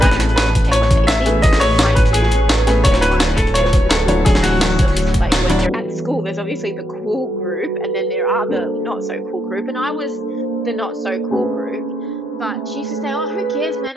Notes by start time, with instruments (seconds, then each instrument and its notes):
0.01 detuned saw bass A1, felt piano A3 C#4 G#4 B4, ambient pad G#4 B4 C#5, grand piano B4, kick, closed hi-hat
0.11 snare
0.20 snare, closed hi-hat
0.29 closed hi-hat
0.36 grand piano B4, snare, closed hi-hat
0.47 closed hi-hat
0.55 kick, closed hi-hat
0.64 closed hi-hat
0.71 grand piano C#5, closed hi-hat
0.82 snare
0.91 kick, closed hi-hat
1.07 grand piano E5, snare, closed hi-hat
1.25 felt piano A3 C#4 G#4 B4, closed hi-hat
1.42 detuned saw bass A1, felt piano A3 C#4 G#4 B4, grand piano D#5, kick, closed hi-hat
1.52 snare
1.60 grand piano C#5, snare, closed hi-hat, open hi-hat
1.78 snare, closed hi-hat
1.95 grand piano B4, kick, closed hi-hat
2.05 closed hi-hat
2.13 grand piano G#4, closed hi-hat
2.23 snare
2.31 closed hi-hat
2.49 snare, closed hi-hat
2.66 felt piano A3 C#4 G#4 B4, snare, closed hi-hat
2.83 detuned saw bass D1, ambient pad E3 F#4, felt piano F#3 D4 E4 C#5, grand piano C#5, kick, closed hi-hat
2.94 snare
3.01 grand piano B4, snare, closed hi-hat
3.11 closed hi-hat
3.20 snare, closed hi-hat
3.30 closed hi-hat
3.36 grand piano A4, kick, closed hi-hat
3.47 closed hi-hat
3.54 grand piano C#5, closed hi-hat
3.65 snare
3.73 kick, closed hi-hat
3.89 grand piano A4, snare, closed hi-hat
4.07 felt piano F#3 D4 E4 C#5, closed hi-hat
4.25 detuned saw bass D1, felt piano F#3 D4 E4 C#5, grand piano G#4, kick, closed hi-hat
4.35 snare
4.43 grand piano F#4, snare, closed hi-hat, open hi-hat
4.61 snare, closed hi-hat
4.79 kick, closed hi-hat
4.88 closed hi-hat
4.96 closed hi-hat
5.06 snare
5.14 kick, closed hi-hat
5.32 detuned saw bass D1, snare, closed hi-hat
5.49 felt piano F#3 D4 E4 D5, closed hi-hat
5.59 snare, closed hi-hat
5.66 felt piano G3 B3 F#4 A4, ambient pad G3 F#4 A4 B4
8.48 felt piano A#3 D4 A4 C5, ambient pad A#3 D4 C5
11.30 felt piano A3 C#4 G#4 B4, ambient pad A3 C#4 G#4 B4